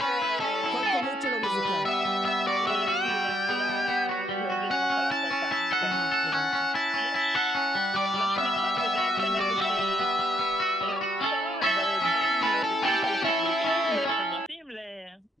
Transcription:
Already playing: E4 A4
0.00 C#4 B4
0.22 E4
0.40 C#4 A4
0.63 E4
0.83 A4
1.03 C#4
1.24 A4
1.43 G3 B4
1.65 G3
1.85 B3 E5
2.05 G3
2.25 B3 E5
2.47 F#4 D5
2.67 G3 E5
2.87 F#4 G5
3.08 G3
3.28 G3
3.49 B3
3.69 G3
3.88 B3
4.09 F#4
4.29 G3
4.50 F#4
4.71 C#4 F#5
4.90 C#4
5.10 E4 A5
5.31 C#4
5.51 E4 A5
5.71 A4 F#5
5.91 C#4
6.12 A4
6.33 C#4 F#5
6.53 C#4
6.74 E4 A5
6.94 C#4
7.14 E4 A5
7.35 A4 F#5
7.55 C#4
7.75 G3
7.94 G3 D5
8.14 G3
8.36 B3 E5
8.56 G3
8.77 B3 E5
8.97 F#4
9.17 G3 E5
9.37 F#4 D5
9.58 G3 E5
9.79 G3
9.99 B3
10.19 G3
10.39 B3
10.60 F#4
10.81 G3
11.01 F#4
11.21 C#4 E4 A4
11.62 C#4 E4 A4 E5
11.80 E4 A4
12.02 C#4 E4 A4
12.21 E4 A4
12.41 C#4 E4 A4 B4
12.64 A4
12.82 C#4 E4 G4 A4
13.04 G4
13.22 C#4 E4 A4
13.43 E4 A4
13.64 C#4 E4 A4
13.85 E4 A4
14.05 C#4 E4
14.09 A4

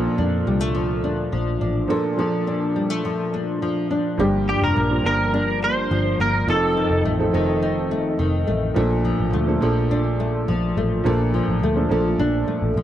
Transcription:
Already playing: A#2 F3 A3 A#3 D4 F4
0.18 F2 D4
0.47 C2 G3
0.61 A3
0.75 F3
1.04 D2 D4
1.32 A#1 F3
1.61 A1 D4
1.88 A#2 F3 A#3 D4 A4
2.17 F3 A#3 D4 A4
2.47 D4
2.76 G3
2.90 A3
3.05 F3
3.33 D4
3.62 F3
3.91 D4
4.18 G1 G2 F3 A#3 D4 G4
4.48 F3 G4
4.62 F1 A#4
4.77 A#1 A#3
4.89 F3 A#3 D4 F4
5.03 G1 F3 A#3 D4 A#4
5.34 D4
5.62 A#3 C5
5.91 G1 F3
6.20 G1 A#3 A#4
6.47 F1 F2 F3 C4 D#4 A4
6.77 D#3
6.91 F1
7.05 A1 A3
7.18 F3 C4 D#4 A4
7.32 F1 D#3 F3 C4 D#4 A4
7.62 D#4
7.91 A3
8.19 F1 D#3
8.47 A1 A3
8.74 A#1 A#2 F3 A#3 D4 A4
9.05 F3
9.20 A1
9.33 D2 A3
9.46 F3 A#3 D4 A4
9.61 A#1 F3 A#3 D4 A4
9.91 D4
10.20 A3
10.48 A#1 F3
10.77 A1 A3
11.04 A#1 A#2 F3 A#3 D4 A4
11.34 F3
11.48 A1
11.63 D2 A3
11.75 F3 A#3 D4 A4
11.89 A#1 F3 A#3 D4 A4
12.19 A#1 D4
12.48 A3, muted picked electric bass stroke
12.62 A1
12.76 A#1 F3

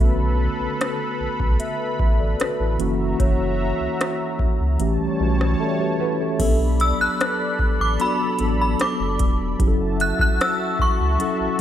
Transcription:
Already playing: B1 D3 A3 B3 C#4 F#4 A4 B4 B5
0.00 kick, closed hi-hat
0.60 B1
0.81 cross-stick, closed hi-hat
1.20 B1
1.40 B1, kick
1.60 E5, closed hi-hat
1.99 A1 B4 E5, kick
2.20 A4 D5
2.40 F#4 B4, cross-stick, closed hi-hat
2.60 A1 E4 A4
2.78 F#1 E3 A#3 C#4 F#4 E5 A#5, closed hi-hat
3.20 F#1 C#5, kick, closed hi-hat
3.80 C#2
4.01 cross-stick, closed hi-hat
4.39 C#2, kick
4.60 C#2
4.79 A1 E3 G3 A3 C#4 G4 C#5 A5, closed hi-hat
5.00 B1
5.19 B1 E3 A3 C#4 F#4
5.41 cross-stick
5.60 C#4 E4 G4 A4
5.80 F#4 G4 B4 C#5
6.00 E4 F#4 A4 B4
6.20 C#4 E4 G4 A4
6.39 B1 F#3 B3 C#4 A4 D5 B5, kick, closed hi-hat, crash
6.47 D4
6.80 E6, closed hi-hat
7.00 A1 F#6
7.20 B4, cross-stick, closed hi-hat
7.59 A1, kick
7.80 A1 D6
7.99 F#3 B3 D4 F#4 B5, closed hi-hat
8.39 A1 F#3 B3 D4 A4, closed hi-hat
8.61 B5
8.80 D6, cross-stick, closed hi-hat
9.00 F#1
9.19 E1, kick, closed hi-hat
9.59 F#1 F#3 C#4 E4 F#4 G4 E5 A5, kick, closed hi-hat
9.68 A4
10.00 F#6, closed hi-hat
10.19 C#2 F#6, kick
10.41 E6, cross-stick, closed hi-hat
10.79 C#2 C#6, kick
11.00 C#2
11.19 F#3 C#4 E4 A4, closed hi-hat
11.40 A1

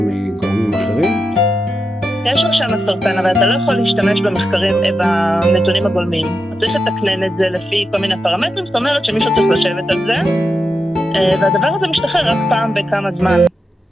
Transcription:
Already playing: G2 F#3 B3
0.11 G3
0.42 G2 D5
0.72 A#3 E5
1.02 A#3 E4 G5
1.36 G#2 F5
1.67 B3
2.02 B3 D4 D5
2.35 A2 E5
2.69 G3 F5
3.02 G3 C#4 G5
3.35 A#2 F5
3.69 G3
4.02 G3 D4 D5
4.35 G2 A#4
4.69 G3 C5
5.03 G3 D4 D5
5.42 G2 C5
5.81 A#3
6.23 A#3 E4 A#4
6.66 A2 A4
7.11 D4
7.55 D4 E4
7.97 A2
8.39 C#4
8.80 C#4 E4
9.10 D3 A3
9.20 D4 A4
9.36 A#3 G4
9.54 A3 F4
9.91 F4 D5
10.16 E3 G3
10.21 A3 C#5
10.27 E4
10.95 C#4 A4
11.14 A#3 G4
11.21 D3 F3
11.28 A3 A4
11.33 D4
11.97 D4 A#4
12.21 D3 F3
12.28 A3 A4
12.32 D4
13.19 F2 F3
13.26 A3 C5
13.30 F4

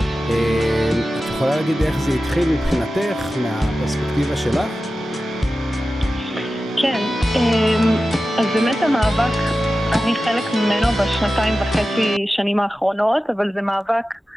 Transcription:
0.00 D2 E3 F#3 A3 D4 E4 F#4, kick, closed hi-hat
0.30 E3 F#3 A3 D4 E4 F#4, closed hi-hat
0.60 E3 F#3 A3 D4 E4 F#4, closed hi-hat
0.89 E3 F#3 A3 D4 E4 F#4, snare, closed hi-hat
1.21 E4, closed hi-hat
1.50 E3 F#3 A3 D4 E4 F#4, closed hi-hat
1.81 C2 G3 C4 D4 G4, kick, closed hi-hat
2.11 G3 C4 D4 G4, closed hi-hat
2.40 G3 C4 D4 G4, closed hi-hat
2.71 G3 C4 D4 G4, snare, closed hi-hat
3.02 closed hi-hat
3.31 G3 C4 D4 G4, closed hi-hat
3.61 D2 F#3 A3 D4 E4, kick, closed hi-hat
3.92 F#3 A3 D4 E4, closed hi-hat
4.22 F#3 A3 D4 E4, closed hi-hat
4.52 F#3 A3 D4 E4, snare, closed hi-hat
4.83 closed hi-hat
5.13 F#3 A3 D4 E4, closed hi-hat
5.42 C2 G3 C4 D4, kick, closed hi-hat
5.73 G3 C4 D4, closed hi-hat
6.03 G3 C4 D4, kick, closed hi-hat
6.33 F#3 A3 B3 D#4
6.92 F#3 A3 B3 D#4 B4
7.21 E2 E3 A3 B3 E4 A4 B4 E5 B5 E6, kick, crash, tambourine
7.53 A3 B3 E4 A4 E5, ride
7.67 tambourine
7.82 A3 B3 E4 A4, ride
8.11 E3 A3 B3 E4 A4 D5, snare, ride, tambourine
8.41 E3 A3 B3 E4 A4, ride
8.57 tambourine
8.72 A3 B3 E4 A4, ride
9.01 A1 E3 B3 C#4 E4 A4 C#5 C#6, kick, ride, tambourine
9.18 tambourine
9.32 B3 C#4 E4 A4, ride
9.47 tambourine
9.61 C#4 E4 A4, ride
9.93 E3 B3 C#4 E4 A4 C#5, snare, ride, tambourine
10.21 E3 B3 C#4 E4 A4, ride
10.38 tambourine
10.51 B3 C#4 E4 A4, ride
10.56 B4
10.81 C2 E3 G3 B3 C4 E4 G4 B4 G5 B5, kick, tambourine, crash
11.12 G3 B3 C4 E4 G4 E5, ride
11.28 tambourine
11.42 G3 C4 E4 G4, ride
11.72 E3 G3 B3 C4 E4 G4 D5, snare, ride, tambourine
12.02 E3 G3 B3 C4 E4 G4, ride

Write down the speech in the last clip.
אמ, את יכולה להגיד איך זה התחיל מבחינתך, מהפרספקטיבה שלך? כן, אמ, אז באמת המאבק, אני חלק ממנו בשנתיים וחצי שנים האחרונות, אבל זה מאבק